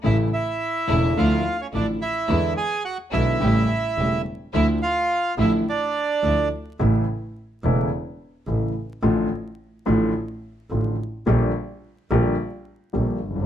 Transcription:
<<
  \new Staff \with { instrumentName = "Bandoneon" } { \time 4/4 \key d \minor \tempo 4 = 107 <e' e''>8 <e' e''>4. <f' f''>8. <cis' cis''>16 <d' d''>8 <e' e''>8~ | <e' e''>8 <gis' gis''>8 <fis' fis''>8 <e' e''>2 r8 | <e' e''>8 <f' f''>4 <e' e''>8 <d' d''>4. r8 | r1 |
r1 | r1 | }
  \new Staff \with { instrumentName = "String section" } { \time 4/4 \key d \minor <a cis' e'>8 r4 <a cis' e'>8 <f d' e'>8 r8 <f d' e'>8 r8 | <gis d' e'>8 r4 <gis d' e'>8 <a cis' g'>8 r8 <a cis' g'>8 r8 | <f d' e'>8 r4 <f d' e'>8 r4 <f d' e'>8 r8 | r1 |
r1 | r1 | }
  \new Staff \with { instrumentName = "Grand piano" } { \clef bass \time 4/4 \key d \minor <a,, a, cis e a e'>8 r4 <e,, e, cis e a e'>8 <d, d f a e'>8 r8 <a,, a, d f a e'>8 r8 | <e, d e gis b e'>8 r4 <b,, b, d gis b e'>8 <a,, a, cis g a e'>8 r8 <e,, e, cis g a e'>8 r8 | <d, d f a e'>8 r4 <a,, a, d f a e'>8 r4 <d, d f a e'>8 r8 | <a,, a, cis e a e'>8 r4 <e,, e, cis e a e'>8 r4 <a,, a, cis e a e'>8 r8 |
<a,, a, d f a f'>8 r4 <a,, a, d f a f'>8 r4 <a,, a, d f a f'>8 r8 | <bes,, bes, d g bes g'>8 r4 <bes,, bes, d g bes g'>8 r4 <bes,, bes, d g bes g'>8 r32 fis,,32 g,,32 gis,,32 | }
  \new Staff \with { instrumentName = "Double bass" } { \clef bass \time 4/4 \key d \minor a,,8 r4 e,,8 d,8 r8 a,,8 r8 | e,8 r4 b,,8 a,,8 r8 e,,8 r8 | d,8 r4 a,,8 r4 d,8 r8 | a,,8 r4 e,,8 r4 a,,8 r8 |
a,,8 r4 a,,8 r4 a,,8 r8 | bes,,8 r4 bes,,8 r4 bes,,8 g,,8 | }
>>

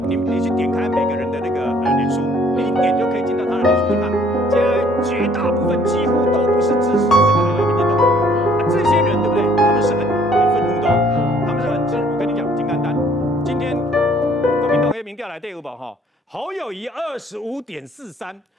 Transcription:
\new Staff \with { instrumentName = "Grand piano" } { \time 4/4 \key fis \major \tempo 4 = 66 << { r4 ais''4 gis''4 fis''4 | dis''4 cis''2~ cis''8 r8 | \key bes \phrygian des'''4 ces'''4 bes''8. aes''8. ges''8 | f''2. d''8 ces''16 d''16 | } \\ { fis,16 ais16 fis'16 ais'16 cis''16 ais'16 fis'16 ais16 cis16 ais16 fis'16 ais'16 cis''16 ais'16 fis'16 ais16 | eis,16 gis16 gis'16 b16 b'16 gis'16 b16 gis16 eis,16 eis16 gis'16 b16 b'16 gis'16 b16 gis16 | aes,,16 f16 aes'16 f'16 ces''16 f'16 aes'16 f16 aes,,16 aes,16 aes'16 f'16 ces''16 f'16 aes'16 f16 | bes,,16 d16 f'16 d'16 bes'16 d'16 f'16 d16 f,16 d16 f'16 d'16 bes'16 d'16 f'16 d16 | } >> }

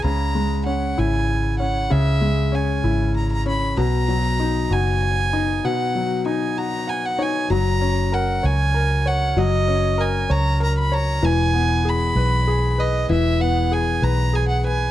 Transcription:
<<
  \new Staff \with { instrumentName = "Violin" } { \time 6/8 \key fis \mixolydian \tempo 4. = 64 ais''4 fis''8 gis''4 fis''8 | e''4 gis''4 ais''16 ais''16 b''8 | ais''4. gis''4. | fis''4 gis''8 ais''8 gis''16 fis''16 gis''8 |
ais''4 fis''8 gis''4 fis''8 | dis''4 gis''8 ais''8 ais''16 b''16 ais''8 | gis''4 b''4. dis''8 | e''8 fis''8 gis''8 ais''8 gis''16 fis''16 gis''8 | }
  \new Staff \with { instrumentName = "Grand piano" } { \time 6/8 \key fis \mixolydian << { r2. | r2. | r2. | r2 fis''8 cis''8 |
r2. | r2. | r2. | r2. | } \\ { cis8 gis8 cis'8 e'4 cis'8 | cis8 gis8 cis'8 e'4 cis'8 | b,8 fis8 dis'8 fis'4 dis'8 | b,8 fis8 dis'8 fis'4 dis'8 |
fis8 cis'8 ais'8 cis''8 ais'8 cis''8 | fis8 cis'8 ais'8 cis''8 ais'8 cis''8 | e8 b8 gis'8 b'8 gis'8 b'8 | e8 b8 gis'8 b'8 gis'8 b'8 | } >> }
  \new Staff \with { instrumentName = "Fingered electric bass" } { \clef bass \time 6/8 \key fis \mixolydian cis,4. gis,,4. | cis,4. gis,,4. | b,,4. fis,,4. | r2. |
fis,,4. cis,4. | fis,,4. cis,4. | e,,4. b,,4. | e,,4. b,,4. | }
>>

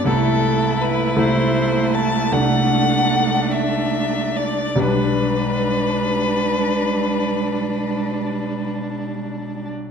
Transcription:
<<
  \new Staff \with { instrumentName = "Violin" } { \time 12/8 \key g \major \tempo 4. = 48 a'4 b'8 c''4 a''8 fis''4. e''4 d''8 | b'1~ b'8 r4. | }
  \new Staff \with { instrumentName = "Violin" } { \time 12/8 \key g \major e'2. d'2. | d'1~ d'4.~ d'16 r16 | }
  \new Staff \with { instrumentName = "Grand piano" } { \time 12/8 \key g \major <c, a e' a'>4. <c, a e' a'>4. <c, a d' a'>2. | <b,, g d' b'>1. | }
  \new Staff \with { instrumentName = "Cello" } { \clef bass \time 12/8 \key g \major a1. | g1~ g4.~ g16 r16 | }
>>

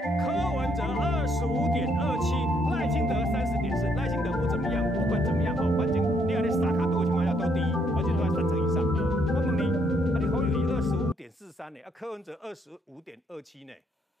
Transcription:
<<
  \new Staff \with { instrumentName = "Pipe organ" } { \time 12/8 \key f \major \tempo 4. = 65 << { f''4. f''4. a''4. f''4. | d''8 c''8 bes'8 d''4. a'2. | c''8 g'4 a'4 b'8 c''8 bes'4 a'8 g'4 | } \\ { d'8. c'16 d'16 e'16 d'8. c'16 bes16 c'16 d'16 ees'16 f'16 ees'16 d'16 c'16 a16 bes16 c'16 a16 bes16 c'16 | d'8. e'16 d'16 c'16 bes8 a8 d'8 c'8. bes16 a16 bes16 c'16 d'16 e'16 d'16 c'16 bes16 | c'8 d'8 e'2 c'2. | } >> }
  \new Staff \with { instrumentName = "Pipe organ" } { \clef bass \time 12/8 \key f \major <f, f>8 <c, c>4 <d, d>4 <e, e>8 <f, f>8 <ees, ees>4 <d, d>8 <c, c>4 | <bes,, bes,>4 <d, d>8 <bes,, bes,>8 <c, c>16 <d, d>16 <e, e>8 <f, f>8 <g, g>8 r8 <f, f>4. | <e, e>8. <d, d>16 <e, e>16 <f, f>16 <e, e>8. <d, d>16 <c, c>16 <d, d>16 <e, e>16 <f, f>16 <g, g>16 <f, f>16 <e, e>16 <d, d>16 <c, c>16 <d, d>16 <e, e>16 <c, c>16 <d, d>16 <e, e>16 | }
>>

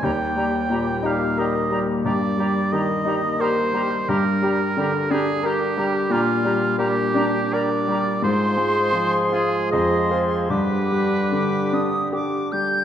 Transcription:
<<
  \new Staff \with { instrumentName = "Flute" } { \time 3/4 \key g \phrygian \tempo 4 = 88 bes''8 bes''8 bes''8 bes''8 bes''8 bes''8 | bes''8 bes''8 bes''8 bes''8 bes''8 bes''8 | bes''8 bes''8 bes''8 bes''8 bes''8 bes''8 | bes''8 bes''8 bes''8 bes''8 bes''8 bes''8 |
c'''2 c'''4 | d'''4 d'''8 ees'''8 d'''8 g'''8 | }
  \new Staff \with { instrumentName = "Oboe" } { \time 3/4 \key g \phrygian g''4. f''8 ees''8 r8 | d''4 ees''4 c''4 | bes'4. aes'8 g'4 | f'4 g'4 d''4 |
c''4. aes'8 ees''8 r8 | b'2 r4 | }
  \new Staff \with { instrumentName = "Clarinet" } { \time 3/4 \key g \phrygian g'8 g'8 g'8 g'8 g'8 g'8 | g'8 g'8 g'8 g'8 g'8 g'8 | g'8 g'8 g'8 g'8 g'8 g'8 | g'8 g'8 g'8 g'8 g'8 g'8 |
aes'2 aes'4 | g'2~ g'8 r8 | }
  \new Staff \with { instrumentName = "French horn section" } { \time 3/4 \key g \phrygian <g bes>2.~ | <g bes>2. | <g d'>2.~ | <g d'>2. |
<aes f'>2. | <g d'>2~ <g d'>8 r8 | }
  \new Staff \with { instrumentName = "Bassoon" } { \clef bass \time 3/4 \key g \phrygian g8 g8 g8 g8 g8 g8 | g8 g8 g8 g8 g8 g8 | g8 g8 g8 g8 g8 g8 | g8 g8 g8 g8 g8 g8 |
f2 f4 | d2~ d8 r8 | }
  \new Staff \with { instrumentName = "Grand piano" } { \clef bass \time 3/4 \key g \phrygian ees,8 g8 bes,8 ees'8 bes'8 g8 | g,8 g8 ees8 ees'8 bes'8 g8 | g,8 g8 d8 d'8 bes'8 g8 | bes,8 g8 bes8 d'8 bes'8 g8 |
aes,8 aes8 f8 f'8 f,8 <f' c''>8 | g,8 g8 d8 d'8 g'8 g8 | }
>>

